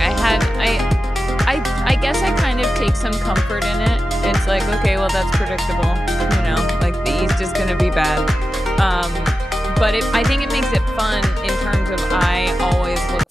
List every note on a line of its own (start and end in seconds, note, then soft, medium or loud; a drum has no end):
0.00 7.77 F1 medium
0.00 0.27 G#3 medium
0.00 7.76 G#3 medium
0.00 0.27 D#4 medium
0.00 0.27 F4 medium
0.00 0.44 C5 medium
0.00 13.23 D#5 medium
0.00 7.76 F5 medium
0.00 7.76 C6 loud
0.00 sub drop medium
0.05 0.12 C4 medium
0.05 closed hi-hat soft
0.05 tambourine soft
0.17 0.24 C4 medium
0.17 open hi-hat loud
0.17 tambourine medium
0.30 1.87 G#3 medium
0.30 1.87 D#4 medium
0.30 1.87 F4 medium
0.30 0.36 A#4 loud
0.30 closed hi-hat soft
0.30 tambourine soft
0.42 0.49 C4 medium
0.42 0.79 A#4 medium
0.42 0.80 A#4 medium
0.42 kick loud
0.42 clap loud
0.42 closed hi-hat loud
0.42 tambourine soft
0.54 0.61 C4 medium
0.54 closed hi-hat soft
0.54 tambourine soft
0.66 0.73 G4 medium
0.66 clap soft
0.66 open hi-hat medium
0.66 tambourine medium
0.79 0.85 C4 medium
0.79 1.17 G#4 loud
0.79 1.15 G#4 medium
0.79 closed hi-hat soft
0.79 tambourine soft
0.91 0.98 G4 medium
0.91 kick loud
0.91 closed hi-hat loud
0.91 tambourine soft
1.04 1.10 C4 medium
1.04 closed hi-hat soft
1.04 tambourine soft
1.16 1.40 G4 medium
1.16 1.41 G4 medium
1.16 open hi-hat loud
1.16 tambourine medium
1.28 1.35 C4 medium
1.28 closed hi-hat soft
1.28 tambourine soft
1.40 1.47 C4 medium
1.40 1.65 G#4 medium
1.40 1.66 G#4 medium
1.40 kick loud
1.40 clap loud
1.40 closed hi-hat loud
1.40 tambourine soft
1.53 1.59 G4 medium
1.53 closed hi-hat soft
1.53 tambourine soft
1.65 1.72 C4 medium
1.65 1.90 G4 medium
1.65 1.89 G4 medium
1.65 finger snap medium
1.65 open hi-hat loud
1.65 tambourine medium
1.77 1.84 C4 medium
1.77 closed hi-hat soft
1.77 tambourine soft
1.89 2.24 G#3 medium
1.89 2.24 D#4 medium
1.89 2.24 F4 medium
1.89 2.12 G#4 medium
1.89 1.96 D#5 loud
1.89 kick loud
1.89 closed hi-hat medium
1.89 tambourine soft
2.02 2.08 F4 medium
2.02 closed hi-hat soft
2.02 tambourine soft
2.14 2.21 F4 medium
2.14 2.39 A#4 medium
2.14 2.40 A#4 loud
2.14 open hi-hat loud
2.14 tambourine medium
2.26 3.83 G#3 medium
2.26 3.83 D#4 medium
2.26 3.83 F4 loud
2.26 2.33 F5 loud
2.26 clap soft
2.26 closed hi-hat soft
2.26 tambourine soft
2.39 2.45 F4 medium
2.39 2.63 C5 loud
2.39 2.64 C5 loud
2.39 kick loud
2.39 clap loud
2.39 closed hi-hat loud
2.39 tambourine soft
2.51 2.58 F4 medium
2.51 closed hi-hat soft
2.51 tambourine soft
2.63 2.70 C#5 medium
2.63 3.37 D#5 loud
2.63 3.39 D#5 loud
2.63 open hi-hat medium
2.63 tambourine medium
2.76 2.82 F4 medium
2.76 finger snap medium
2.76 closed hi-hat soft
2.76 tambourine soft
2.88 2.94 C#5 medium
2.88 kick loud
2.88 closed hi-hat loud
2.88 tambourine soft
3.00 3.07 F4 medium
3.00 closed hi-hat soft
3.00 tambourine soft
3.13 open hi-hat loud
3.13 tambourine medium
3.25 3.31 F4 medium
3.25 closed hi-hat soft
3.25 tambourine soft
3.37 3.61 C#5 loud
3.37 3.63 C#5 loud
3.37 kick loud
3.37 clap loud
3.37 closed hi-hat loud
3.37 tambourine soft
3.50 3.56 C5 medium
3.50 closed hi-hat soft
3.50 tambourine soft
3.62 3.68 F4 medium
3.62 3.85 F5 medium
3.62 3.85 F5 loud
3.62 finger snap medium
3.62 open hi-hat loud
3.62 tambourine medium
3.74 3.81 F4 medium
3.74 closed hi-hat soft
3.74 tambourine soft
3.86 4.20 G#3 medium
3.86 4.20 D#4 medium
3.86 4.20 F4 medium
3.86 3.93 C5 loud
3.86 4.35 F5 loud
3.86 4.37 F5 loud
3.86 kick loud
3.86 closed hi-hat medium
3.86 tambourine soft
3.99 4.05 F4 medium
3.99 closed hi-hat soft
3.99 tambourine soft
4.11 4.17 F4 medium
4.11 open hi-hat loud
4.11 tambourine medium
4.23 5.80 G#3 medium
4.23 5.80 D#4 medium
4.23 5.80 F4 medium
4.23 4.30 C5 loud
4.23 closed hi-hat soft
4.23 tambourine soft
4.35 4.42 F4 medium
4.35 4.72 G5 loud
4.35 4.74 G5 loud
4.35 kick loud
4.35 clap loud
4.35 closed hi-hat loud
4.35 tambourine soft
4.48 4.54 F4 medium
4.48 closed hi-hat soft
4.48 tambourine soft
4.60 4.67 A#4 medium
4.60 clap soft
4.60 open hi-hat medium
4.60 tambourine medium
4.72 4.79 F4 medium
4.72 5.09 G#5 loud
4.72 5.10 G#5 loud
4.72 closed hi-hat soft
4.72 tambourine soft
4.85 4.91 A#4 medium
4.85 kick loud
4.85 closed hi-hat medium
4.85 tambourine soft
4.97 5.04 F4 medium
4.97 closed hi-hat soft
4.97 tambourine soft
5.09 5.33 A#5 loud
5.09 5.35 A#5 loud
5.09 open hi-hat loud
5.09 tambourine medium
5.22 5.28 F4 medium
5.22 closed hi-hat soft
5.22 tambourine soft
5.34 5.40 F4 medium
5.34 5.58 G#5 loud
5.34 5.59 G#5 loud
5.34 kick loud
5.34 clap loud
5.34 closed hi-hat medium
5.34 tambourine soft
5.46 5.53 A#4 medium
5.46 closed hi-hat soft
5.46 tambourine soft
5.58 5.65 F4 medium
5.58 5.83 A#5 loud
5.58 5.84 A#5 loud
5.58 finger snap medium
5.58 open hi-hat loud
5.58 tambourine medium
5.71 5.77 F4 medium
5.71 closed hi-hat soft
5.71 tambourine soft
5.83 6.17 G#3 medium
5.83 6.17 D#4 medium
5.83 6.17 F4 medium
5.83 5.90 C5 loud
5.83 6.07 G#5 loud
5.83 6.08 G#5 loud
5.83 kick loud
5.83 closed hi-hat medium
5.83 tambourine soft
5.96 6.02 F4 medium
5.96 closed hi-hat soft
5.96 tambourine soft
6.08 6.14 F4 medium
6.08 6.33 G5 loud
6.08 open hi-hat loud
6.08 tambourine medium
6.20 7.04 G#3 medium
6.20 7.04 D#4 medium
6.20 7.04 F4 medium
6.20 6.26 C5 loud
6.20 clap soft
6.20 closed hi-hat soft
6.20 tambourine soft
6.32 6.39 F4 medium
6.32 6.57 F5 loud
6.32 6.56 F5 loud
6.32 kick loud
6.32 clap loud
6.32 closed hi-hat loud
6.32 tambourine soft
6.45 6.51 F4 medium
6.45 closed hi-hat soft
6.45 tambourine soft
6.57 6.63 A#4 medium
6.57 7.33 D#5 loud
6.57 open hi-hat medium
6.57 tambourine medium
6.69 6.76 F4 medium
6.69 finger snap medium
6.69 closed hi-hat soft
6.69 tambourine soft
6.81 6.88 G4 medium
6.81 kick loud
6.81 closed hi-hat medium
6.81 tambourine soft
6.94 7.00 F4 medium
6.94 closed hi-hat soft
6.94 tambourine soft
7.06 7.15 G#3 medium
7.06 7.15 D#4 medium
7.06 7.15 F4 loud
7.06 open hi-hat loud
7.06 tambourine medium
7.18 7.77 G#3 medium
7.18 7.77 D#4 medium
7.18 7.25 F4 medium
7.18 7.77 G4 medium
7.18 closed hi-hat soft
7.18 tambourine soft
7.30 7.37 F4 medium
7.30 7.56 F5 loud
7.30 kick loud
7.30 clap loud
7.30 closed hi-hat medium
7.30 tambourine soft
7.43 7.49 F4 medium
7.43 closed hi-hat soft
7.43 tambourine soft
7.55 7.62 F4 medium
7.55 7.78 D#5 loud
7.55 7.79 D#5 loud
7.55 finger snap medium
7.55 open hi-hat loud
7.55 tambourine medium
7.68 7.74 F4 medium
7.68 closed hi-hat soft
7.68 tambourine soft
7.80 13.23 D#1 medium
7.80 8.14 C4 medium
7.80 8.14 D#4 medium
7.80 8.14 A#4 medium
7.80 13.23 A#4 medium
7.80 8.28 D#5 loud
7.80 7.86 D#5 loud
7.80 8.30 D#5 loud
7.80 11.69 G5 medium
7.80 kick loud
7.80 closed hi-hat medium
7.80 tambourine soft
7.92 7.99 G4 medium
7.92 closed hi-hat soft
7.92 tambourine soft
8.04 8.11 G4 medium
8.04 open hi-hat loud
8.04 tambourine medium
8.17 9.74 C4 medium
8.17 9.74 D#4 medium
8.17 9.74 A#4 loud
8.17 8.23 F5 loud
8.17 closed hi-hat soft
8.17 tambourine soft
8.29 8.35 G4 medium
8.29 8.66 C5 loud
8.29 8.67 C5 loud
8.29 kick loud
8.29 clap loud
8.29 closed hi-hat loud
8.29 tambourine soft
8.41 8.48 G4 medium
8.41 closed hi-hat soft
8.41 tambourine soft
8.53 8.60 C#5 medium
8.53 clap soft
8.53 open hi-hat medium
8.53 tambourine medium
8.66 8.72 G4 medium
8.66 9.00 A#4 medium
8.66 closed hi-hat soft
8.66 tambourine soft
8.78 8.85 C#5 medium
8.78 kick loud
8.78 closed hi-hat medium
8.78 tambourine soft
8.91 8.97 G4 medium
8.91 closed hi-hat soft
8.91 tambourine soft
9.03 open hi-hat loud
9.03 tambourine medium
9.15 9.22 G4 medium
9.15 closed hi-hat soft
9.15 tambourine soft
9.27 9.34 G4 medium
9.27 9.51 G5 loud
9.27 9.53 G5 loud
9.27 kick loud
9.27 clap loud
9.27 closed hi-hat medium
9.27 tambourine soft
9.40 9.46 C5 medium
9.40 closed hi-hat soft
9.40 tambourine soft
9.52 9.58 G4 medium
9.52 9.75 D#5 loud
9.52 finger snap medium
9.52 open hi-hat loud
9.52 tambourine medium
9.64 9.71 G4 medium
9.64 closed hi-hat soft
9.64 tambourine soft
9.76 10.11 C4 medium
9.76 10.11 D#4 medium
9.76 10.11 A#4 medium
9.76 9.83 C5 loud
9.76 10.25 D#5 loud
9.76 10.27 D#5 loud
9.76 kick loud
9.76 closed hi-hat medium
9.76 tambourine soft
9.89 9.95 C4 medium
9.89 closed hi-hat soft
9.89 tambourine soft
10.01 10.08 C4 medium
10.01 open hi-hat loud
10.01 tambourine medium
10.13 11.70 A#3 medium
10.13 11.70 D#4 medium
10.13 11.70 A#4 medium
10.13 10.20 C5 loud
10.13 clap soft
10.13 closed hi-hat soft
10.13 tambourine soft
10.25 10.32 C4 medium
10.25 10.62 C#5 medium
10.25 10.64 C#5 loud
10.25 kick loud
10.25 clap loud
10.25 closed hi-hat medium
10.25 tambourine soft
10.38 10.45 C4 medium
10.38 closed hi-hat soft
10.38 tambourine soft
10.50 10.57 A#4 medium
10.50 open hi-hat medium
10.50 tambourine medium
10.63 10.69 C4 medium
10.63 10.97 C5 medium
10.63 finger snap medium
10.63 closed hi-hat soft
10.63 tambourine soft
10.75 10.81 A#4 medium
10.75 kick loud
10.75 closed hi-hat medium
10.75 tambourine soft
10.87 10.94 C4 medium
10.87 closed hi-hat soft
10.87 tambourine soft
10.99 open hi-hat loud
10.99 tambourine medium
11.12 11.18 C4 medium
11.12 closed hi-hat soft
11.12 tambourine soft
11.24 11.31 C4 medium
11.24 11.49 D#5 medium
11.24 11.48 D#5 medium
11.24 kick loud
11.24 clap loud
11.24 closed hi-hat loud
11.24 tambourine soft
11.36 11.43 A#4 loud
11.36 closed hi-hat soft
11.36 tambourine soft
11.49 11.55 C4 medium
11.49 11.72 C5 medium
11.49 finger snap medium
11.49 open hi-hat medium
11.49 tambourine medium
11.61 11.67 C4 medium
11.61 closed hi-hat soft
11.61 tambourine soft
11.73 12.07 C4 medium
11.73 12.07 D#4 medium
11.73 12.07 A#4 medium
11.73 11.80 A#4 loud
11.73 12.24 C5 loud
11.73 12.24 C5 medium
11.73 13.23 F5 medium
11.73 kick loud
11.73 closed hi-hat medium
11.73 tambourine soft
11.86 11.92 C4 medium
11.86 closed hi-hat soft
11.86 tambourine soft
11.98 12.04 C4 medium
11.98 open hi-hat loud
11.98 tambourine medium
12.10 13.23 C4 medium
12.10 13.23 D#4 medium
12.10 13.23 A#4 medium
12.10 12.17 C5 loud
12.10 closed hi-hat soft
12.10 tambourine soft
12.22 12.29 C4 medium
12.22 12.59 A#4 medium
12.22 12.61 A#4 medium
12.22 kick loud
12.22 clap loud
12.22 closed hi-hat loud
12.22 tambourine soft
12.35 12.41 C4 medium
12.35 closed hi-hat soft
12.35 tambourine soft
12.47 12.54 G#4 medium
12.47 clap soft
12.47 open hi-hat medium
12.47 tambourine medium
12.59 12.66 C4 medium
12.59 12.96 G#4 medium
12.59 12.97 G#4 medium
12.59 closed hi-hat soft
12.59 tambourine soft
12.72 12.78 G#4 medium
12.72 kick loud
12.72 closed hi-hat loud
12.72 tambourine soft
12.84 12.90 C4 medium
12.84 closed hi-hat soft
12.84 tambourine soft
12.96 13.19 G4 medium
12.96 open hi-hat loud
12.96 tambourine medium
13.09 13.15 C4 medium
13.09 closed hi-hat soft
13.09 tambourine soft